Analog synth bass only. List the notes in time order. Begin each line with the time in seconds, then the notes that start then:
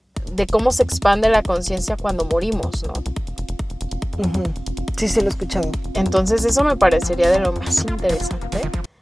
0.27 F1
0.38 F1
0.49 F1
0.70 F2
0.81 F2
0.91 F2
1.13 F1
1.24 F1
1.34 F1
1.56 F1
1.66 F1
1.77 F1
1.99 F1
2.09 F1
2.20 F1
2.41 F1
2.52 F1
2.63 F2
2.84 C2
2.95 C2
3.06 C2
3.27 F1
3.38 F1
3.49 F1
3.70 F1
3.81 F1
3.91 F1
4.13 F2
4.24 F2
4.34 F2
4.56 F1
4.66 F1
4.77 F1
4.99 F1
5.09 F1
5.20 F1
5.41 F1
5.52 F1
5.63 F1
5.84 F1
5.95 F1
6.06 F2
6.27 C2
6.38 C2
6.49 C2
6.70 F1
6.81 F1
6.91 F1
7.13 F1
7.24 F1
7.34 F1
7.56 F2
7.66 F2
7.77 F2
7.99 F1
8.09 F1
8.20 F1
8.41 F1
8.52 F1
8.63 F1